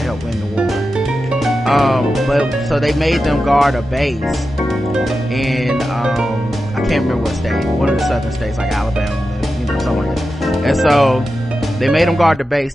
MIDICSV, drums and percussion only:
0, 0, Header, 1, 2, 480
1, 0, Start_track
1, 0, Key_signature, -5, "minor"
1, 0, Tempo, 364520
1, 1391, Time_signature, 4, 2, 24, 8
1, 16274, End_track
2, 0, Start_track
2, 0, Title_t, "Drums"
2, 271, Note_on_c, 9, 51, 44
2, 402, Note_off_c, 9, 51, 0
2, 425, Note_on_c, 9, 36, 18
2, 425, Note_on_c, 9, 51, 58
2, 556, Note_off_c, 9, 51, 0
2, 557, Note_off_c, 9, 36, 0
2, 906, Note_on_c, 9, 38, 64
2, 908, Note_on_c, 9, 36, 18
2, 908, Note_on_c, 9, 44, 46
2, 908, Note_on_c, 9, 51, 61
2, 1037, Note_off_c, 9, 38, 0
2, 1039, Note_off_c, 9, 36, 0
2, 1040, Note_off_c, 9, 44, 0
2, 1040, Note_off_c, 9, 51, 0
2, 1222, Note_on_c, 9, 51, 46
2, 1354, Note_off_c, 9, 51, 0
2, 1385, Note_on_c, 9, 36, 17
2, 1386, Note_on_c, 9, 51, 58
2, 1517, Note_off_c, 9, 36, 0
2, 1518, Note_off_c, 9, 51, 0
2, 1864, Note_on_c, 9, 38, 71
2, 1866, Note_on_c, 9, 36, 18
2, 1866, Note_on_c, 9, 44, 53
2, 1866, Note_on_c, 9, 51, 66
2, 1995, Note_off_c, 9, 38, 0
2, 1998, Note_off_c, 9, 36, 0
2, 1998, Note_off_c, 9, 44, 0
2, 1998, Note_off_c, 9, 51, 0
2, 2189, Note_on_c, 9, 51, 46
2, 2320, Note_off_c, 9, 51, 0
2, 2348, Note_on_c, 9, 36, 19
2, 2353, Note_on_c, 9, 51, 64
2, 2480, Note_off_c, 9, 36, 0
2, 2485, Note_off_c, 9, 51, 0
2, 2829, Note_on_c, 9, 38, 68
2, 2831, Note_on_c, 9, 36, 24
2, 2832, Note_on_c, 9, 44, 53
2, 2832, Note_on_c, 9, 51, 64
2, 2961, Note_off_c, 9, 38, 0
2, 2963, Note_off_c, 9, 36, 0
2, 2964, Note_off_c, 9, 44, 0
2, 2964, Note_off_c, 9, 51, 0
2, 3311, Note_on_c, 9, 36, 22
2, 3311, Note_on_c, 9, 51, 55
2, 3443, Note_off_c, 9, 36, 0
2, 3443, Note_off_c, 9, 51, 0
2, 3791, Note_on_c, 9, 36, 22
2, 3792, Note_on_c, 9, 38, 65
2, 3795, Note_on_c, 9, 44, 52
2, 3795, Note_on_c, 9, 51, 59
2, 3923, Note_off_c, 9, 36, 0
2, 3924, Note_off_c, 9, 38, 0
2, 3927, Note_off_c, 9, 44, 0
2, 3927, Note_off_c, 9, 51, 0
2, 3952, Note_on_c, 9, 38, 28
2, 4084, Note_off_c, 9, 38, 0
2, 4110, Note_on_c, 9, 51, 41
2, 4119, Note_on_c, 9, 38, 40
2, 4242, Note_off_c, 9, 51, 0
2, 4250, Note_off_c, 9, 38, 0
2, 4270, Note_on_c, 9, 51, 60
2, 4271, Note_on_c, 9, 36, 19
2, 4401, Note_off_c, 9, 51, 0
2, 4403, Note_off_c, 9, 36, 0
2, 4752, Note_on_c, 9, 36, 18
2, 4752, Note_on_c, 9, 38, 59
2, 4754, Note_on_c, 9, 44, 52
2, 4754, Note_on_c, 9, 51, 55
2, 4883, Note_off_c, 9, 38, 0
2, 4884, Note_off_c, 9, 36, 0
2, 4886, Note_off_c, 9, 44, 0
2, 4886, Note_off_c, 9, 51, 0
2, 5227, Note_on_c, 9, 51, 51
2, 5228, Note_on_c, 9, 36, 23
2, 5359, Note_off_c, 9, 51, 0
2, 5360, Note_off_c, 9, 36, 0
2, 5705, Note_on_c, 9, 38, 61
2, 5706, Note_on_c, 9, 36, 19
2, 5708, Note_on_c, 9, 44, 57
2, 5708, Note_on_c, 9, 51, 63
2, 5837, Note_off_c, 9, 38, 0
2, 5838, Note_off_c, 9, 36, 0
2, 5839, Note_off_c, 9, 44, 0
2, 5839, Note_off_c, 9, 51, 0
2, 6026, Note_on_c, 9, 51, 44
2, 6158, Note_off_c, 9, 51, 0
2, 6186, Note_on_c, 9, 36, 18
2, 6191, Note_on_c, 9, 51, 50
2, 6317, Note_off_c, 9, 36, 0
2, 6322, Note_off_c, 9, 51, 0
2, 6507, Note_on_c, 9, 51, 45
2, 6639, Note_off_c, 9, 51, 0
2, 6667, Note_on_c, 9, 38, 62
2, 6668, Note_on_c, 9, 36, 22
2, 6669, Note_on_c, 9, 44, 49
2, 6669, Note_on_c, 9, 51, 64
2, 6798, Note_off_c, 9, 38, 0
2, 6800, Note_off_c, 9, 36, 0
2, 6801, Note_off_c, 9, 44, 0
2, 6801, Note_off_c, 9, 51, 0
2, 7150, Note_on_c, 9, 36, 22
2, 7156, Note_on_c, 9, 51, 59
2, 7282, Note_off_c, 9, 36, 0
2, 7288, Note_off_c, 9, 51, 0
2, 7631, Note_on_c, 9, 36, 21
2, 7634, Note_on_c, 9, 38, 66
2, 7637, Note_on_c, 9, 44, 54
2, 7637, Note_on_c, 9, 51, 68
2, 7762, Note_off_c, 9, 36, 0
2, 7766, Note_off_c, 9, 38, 0
2, 7768, Note_off_c, 9, 44, 0
2, 7768, Note_off_c, 9, 51, 0
2, 8110, Note_on_c, 9, 51, 57
2, 8111, Note_on_c, 9, 36, 18
2, 8242, Note_off_c, 9, 51, 0
2, 8243, Note_off_c, 9, 36, 0
2, 8593, Note_on_c, 9, 36, 25
2, 8594, Note_on_c, 9, 38, 60
2, 8597, Note_on_c, 9, 44, 60
2, 8597, Note_on_c, 9, 51, 65
2, 8725, Note_off_c, 9, 36, 0
2, 8726, Note_off_c, 9, 38, 0
2, 8728, Note_off_c, 9, 44, 0
2, 8728, Note_off_c, 9, 51, 0
2, 9071, Note_on_c, 9, 51, 59
2, 9073, Note_on_c, 9, 36, 21
2, 9202, Note_off_c, 9, 51, 0
2, 9204, Note_off_c, 9, 36, 0
2, 9550, Note_on_c, 9, 38, 64
2, 9553, Note_on_c, 9, 36, 19
2, 9553, Note_on_c, 9, 44, 46
2, 9553, Note_on_c, 9, 51, 70
2, 9682, Note_off_c, 9, 38, 0
2, 9685, Note_off_c, 9, 36, 0
2, 9685, Note_off_c, 9, 44, 0
2, 9685, Note_off_c, 9, 51, 0
2, 10031, Note_on_c, 9, 51, 55
2, 10032, Note_on_c, 9, 36, 18
2, 10163, Note_off_c, 9, 51, 0
2, 10164, Note_off_c, 9, 36, 0
2, 10512, Note_on_c, 9, 36, 23
2, 10513, Note_on_c, 9, 38, 67
2, 10516, Note_on_c, 9, 44, 50
2, 10516, Note_on_c, 9, 51, 60
2, 10644, Note_off_c, 9, 36, 0
2, 10645, Note_off_c, 9, 38, 0
2, 10648, Note_off_c, 9, 44, 0
2, 10648, Note_off_c, 9, 51, 0
2, 10830, Note_on_c, 9, 51, 43
2, 10962, Note_off_c, 9, 51, 0
2, 10990, Note_on_c, 9, 36, 19
2, 10994, Note_on_c, 9, 51, 57
2, 11122, Note_off_c, 9, 36, 0
2, 11125, Note_off_c, 9, 51, 0
2, 11467, Note_on_c, 9, 36, 23
2, 11467, Note_on_c, 9, 38, 63
2, 11469, Note_on_c, 9, 44, 58
2, 11469, Note_on_c, 9, 51, 66
2, 11599, Note_off_c, 9, 36, 0
2, 11599, Note_off_c, 9, 38, 0
2, 11601, Note_off_c, 9, 44, 0
2, 11601, Note_off_c, 9, 51, 0
2, 11940, Note_on_c, 9, 51, 63
2, 11943, Note_on_c, 9, 36, 17
2, 12072, Note_off_c, 9, 51, 0
2, 12075, Note_off_c, 9, 36, 0
2, 12416, Note_on_c, 9, 38, 64
2, 12418, Note_on_c, 9, 44, 60
2, 12418, Note_on_c, 9, 51, 67
2, 12421, Note_on_c, 9, 36, 21
2, 12548, Note_off_c, 9, 38, 0
2, 12550, Note_off_c, 9, 44, 0
2, 12550, Note_off_c, 9, 51, 0
2, 12553, Note_off_c, 9, 36, 0
2, 12735, Note_on_c, 9, 51, 41
2, 12866, Note_off_c, 9, 51, 0
2, 12902, Note_on_c, 9, 36, 21
2, 12902, Note_on_c, 9, 51, 63
2, 13033, Note_off_c, 9, 36, 0
2, 13034, Note_off_c, 9, 51, 0
2, 13383, Note_on_c, 9, 38, 64
2, 13384, Note_on_c, 9, 36, 26
2, 13386, Note_on_c, 9, 44, 53
2, 13386, Note_on_c, 9, 51, 66
2, 13515, Note_off_c, 9, 38, 0
2, 13516, Note_off_c, 9, 36, 0
2, 13517, Note_off_c, 9, 44, 0
2, 13517, Note_off_c, 9, 51, 0
2, 13548, Note_on_c, 9, 38, 29
2, 13679, Note_off_c, 9, 38, 0
2, 13704, Note_on_c, 9, 38, 45
2, 13835, Note_off_c, 9, 38, 0
2, 13866, Note_on_c, 9, 36, 26
2, 13875, Note_on_c, 9, 51, 63
2, 13998, Note_off_c, 9, 36, 0
2, 14007, Note_off_c, 9, 51, 0
2, 14349, Note_on_c, 9, 36, 20
2, 14351, Note_on_c, 9, 38, 62
2, 14354, Note_on_c, 9, 44, 56
2, 14354, Note_on_c, 9, 51, 72
2, 14481, Note_off_c, 9, 36, 0
2, 14483, Note_off_c, 9, 38, 0
2, 14486, Note_off_c, 9, 44, 0
2, 14486, Note_off_c, 9, 51, 0
2, 14828, Note_on_c, 9, 36, 19
2, 14830, Note_on_c, 9, 51, 64
2, 14960, Note_off_c, 9, 36, 0
2, 14961, Note_off_c, 9, 51, 0
2, 15308, Note_on_c, 9, 36, 24
2, 15308, Note_on_c, 9, 38, 71
2, 15310, Note_on_c, 9, 44, 53
2, 15310, Note_on_c, 9, 51, 67
2, 15439, Note_off_c, 9, 38, 0
2, 15440, Note_off_c, 9, 36, 0
2, 15442, Note_off_c, 9, 44, 0
2, 15442, Note_off_c, 9, 51, 0
2, 15790, Note_on_c, 9, 36, 20
2, 15794, Note_on_c, 9, 51, 59
2, 15922, Note_off_c, 9, 36, 0
2, 15926, Note_off_c, 9, 51, 0
2, 16274, End_track
0, 0, End_of_file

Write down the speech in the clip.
help win the war. Um but so they made them guard a base in um i can't remember what state one of the southern states like alabama you know something like that. Mm-hmm. and so they made them guard the base.